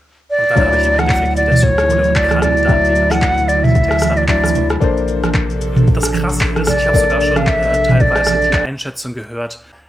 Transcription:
0.31 flute D5
0.55 analog synth bass D2, analog synth pad D3 F#3 E4, grand piano F#3 D4 E4 C#5, kick, low conga, shaker
0.72 shaker
0.83 shaker
0.99 flute F#5, cross-stick, high conga, shaker
1.09 kick, clap, shaker
1.25 shaker
1.36 flute D5, shaker
1.51 mid tom, high conga, shaker
1.62 flute C#5, kick, low conga, shaker
1.78 cross-stick, shaker
1.89 high conga, shaker
2.04 high conga, shaker
2.15 flute D5, kick, clap, shaker
2.31 cross-stick, high conga, shaker
2.42 flute D5, cross-stick, low conga, shaker
2.57 shaker
2.68 grand piano F#3 D4 E4 E5, kick, low conga, shaker
2.85 shaker
2.95 shaker
3.11 flute F#5, cross-stick, high conga, shaker
3.22 kick, clap, shaker
3.38 shaker
3.48 flute D5, shaker
3.64 flute E5, mid tom, high conga, shaker
3.75 kick, low conga, shaker
3.91 cross-stick, shaker
4.02 cross-stick, high conga, shaker
4.17 flute D5, high conga, shaker
4.28 grand piano F#3 D4 E4 E5, flute D5, kick, clap, shaker
4.44 cross-stick, high conga, shaker
4.55 low conga, shaker
4.70 cross-stick, shaker
4.80 analog synth bass A#1, analog synth pad C3 D4 A4, grand piano A#3 D4 A4 C5, kick, low conga, shaker
4.97 shaker
5.08 shaker
5.24 cross-stick, high conga, shaker
5.34 kick, clap, shaker
5.50 shaker
5.61 shaker
5.77 mid tom, high conga, shaker
5.88 kick, low conga, shaker
6.03 cross-stick, shaker
6.14 high conga, shaker
6.29 shaker
6.41 kick, clap, shaker
6.56 cross-stick, high conga, shaker
6.67 flute D5, cross-stick, low conga, shaker
6.82 shaker
6.93 grand piano A#3 D4 A4 D5, kick, low conga, shaker
7.10 shaker
7.21 shaker
7.36 flute F5, cross-stick, high conga, shaker
7.47 flute E5, kick, clap, shaker
7.62 shaker
7.74 shaker
7.89 mid tom, high conga, shaker
8.00 flute D5, kick, low conga, shaker
8.15 cross-stick, shaker
8.27 cross-stick, high conga, shaker
8.41 high conga, shaker
8.53 kick, clap, shaker

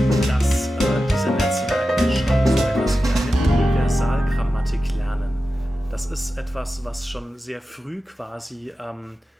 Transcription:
Already playing: upright bass C2
0.09 grand piano D#3 G3 G#3 C4, snare
0.21 upright bass C#2, kick, hi-hat pedal, ride
0.40 grand piano F4, ride
0.44 grand piano C#4
0.50 upright bass D#2, kick, ride
0.80 upright bass C2, grand piano D#3 G3 G#3 C4 G#4 C5, kick, hi-hat pedal, ride
1.09 upright bass G2, grand piano A#4 D#5, kick, ride
1.27 grand piano F3 G3 A#3 C#4
1.38 upright bass F#2, grand piano C#5 F5, kick, hi-hat pedal, ride
1.57 ride
1.68 upright bass F2, grand piano C5 D#5, kick, ride
1.88 grand piano C5 D#5
1.97 upright bass D#2, grand piano G3 G#3 A#3 C4, kick, hi-hat pedal, ride
2.08 upright bass C2
2.16 upright bass G#1, ride
2.27 upright bass C2, grand piano C5 E5, kick, ride
2.45 grand piano G3 A#3 C#4 E4, snare
2.56 upright bass G#1, grand piano E5, kick, hi-hat pedal, ride
2.60 grand piano C5
2.75 grand piano G#3 A#3 D#4 F#4 D#5
2.79 grand piano A#4
2.86 upright bass F#1, snare
3.03 snare
3.15 upright bass A#1, snare, hi-hat pedal
3.32 grand piano F2, kick, crash
3.40 grand piano D#3
3.44 upright bass F1, grand piano G#3, kick, crash
3.49 grand piano A#3 F5
3.58 grand piano G4
3.63 cymbal swell
3.75 grand piano A#4
3.82 grand piano D#5
3.90 grand piano G5
3.99 grand piano A#5
4.09 grand piano D#6
4.20 grand piano G6
4.31 grand piano A#6

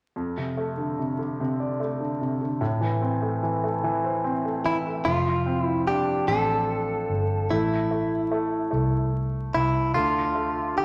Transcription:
0.16 grand piano F2
0.37 grand piano C3
0.57 grand piano A3
0.77 grand piano D3
0.99 grand piano C3
1.19 grand piano D3
1.40 grand piano C3
1.60 grand piano D5
1.80 grand piano A3
2.00 grand piano D3
2.21 grand piano C3
2.41 grand piano D3
2.61 grand piano A2
2.81 grand piano E3
3.02 grand piano C4
3.22 grand piano A3
3.43 grand piano E3
3.64 grand piano A3
3.84 grand piano E3
4.04 grand piano C5
4.24 grand piano C4
4.45 grand piano A3
4.64 grand piano E3, clean electric guitar E4
4.86 grand piano A3
5.05 fingered electric bass F1, grand piano F3, clean electric guitar F4
5.46 grand piano C4
5.63 clean electric guitar E4
5.87 grand piano D4, clean electric guitar G4
6.28 fingered electric bass A1, grand piano C4, clean electric guitar A4
7.10 fingered electric bass G1
7.50 fingered electric bass A1, grand piano A3, clean electric guitar E4
7.91 grand piano A3
8.31 grand piano A3
8.71 fingered electric bass C2, grand piano A3
9.54 fingered electric bass C2, clean electric guitar E4
9.94 fingered electric bass D2, grand piano D3, clean electric guitar F4
10.35 grand piano A3
10.76 grand piano D3, clean electric guitar G4

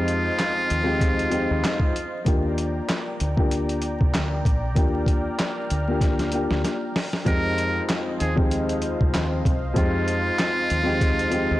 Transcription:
Already playing: fingered electric bass F2, upright piano F2 G#3 C4 D#4 G4, muted trumpet F4, analog synth pad C5 D#5 F5
0.08 closed hi-hat
0.39 snare, clap, closed hi-hat
0.70 fingered electric bass D#2, closed hi-hat
0.83 upright piano F2 G#3 C4 D#4 G4
1.01 kick, closed hi-hat
1.19 closed hi-hat
1.30 upright piano F2 G#3 C4 D#4 G4, closed hi-hat
1.51 fingered electric bass D#2
1.64 snare, clap, closed hi-hat
1.80 kick
1.96 closed hi-hat
2.24 fingered electric bass D#2, upright piano A#3 D4 F4 G4, analog synth pad D5 G5 A#5, kick, closed hi-hat
2.58 closed hi-hat
2.89 snare, clap, closed hi-hat
3.20 fingered electric bass D2, closed hi-hat
3.36 upright piano A#3 D4 F4 G4, kick
3.51 closed hi-hat
3.69 closed hi-hat
3.82 closed hi-hat
4.01 fingered electric bass C2, kick
4.14 fingered electric bass D2, snare, clap, closed hi-hat
4.45 fingered electric bass A#1, kick, closed hi-hat
4.75 fingered electric bass D#2, upright piano A#3 D4 F4 G4, analog synth pad F6, kick, closed hi-hat
5.06 kick, closed hi-hat
5.39 snare, clap, closed hi-hat
5.70 fingered electric bass D2, closed hi-hat
5.88 upright piano A#3 D4 F4 G4
6.01 kick, snare, closed hi-hat
6.19 snare, closed hi-hat
6.32 upright piano A#3 D4 F4 G4, closed hi-hat
6.51 fingered electric bass D2, snare
6.65 snare, closed hi-hat
6.96 snare, open hi-hat
7.13 snare
7.25 upright piano F2 G#3 C4 D#4 G4, fingered electric bass F2, muted trumpet A#4, analog synth pad C5 D#5 F5, kick, closed hi-hat
7.58 closed hi-hat
7.89 snare, clap, closed hi-hat
8.20 fingered electric bass D#2, muted trumpet G#4, closed hi-hat
8.35 upright piano F2 G#3 C4 D#4 G4, kick
8.51 closed hi-hat
8.69 closed hi-hat
8.82 closed hi-hat
9.01 fingered electric bass C2, kick
9.14 fingered electric bass D#2, snare, clap, closed hi-hat
9.45 fingered electric bass C2, kick, closed hi-hat
9.74 upright piano F2 G#3 C4 D#4 G4, fingered electric bass F2, muted trumpet F4, kick, closed hi-hat
10.08 closed hi-hat
10.38 snare, clap, closed hi-hat
10.70 fingered electric bass D#2, closed hi-hat
10.83 upright piano F2 G#3 C4 D#4 G4
11.01 kick, closed hi-hat
11.19 closed hi-hat
11.30 upright piano F2 G#3 C4 D#4 G4, closed hi-hat
11.51 fingered electric bass D#2

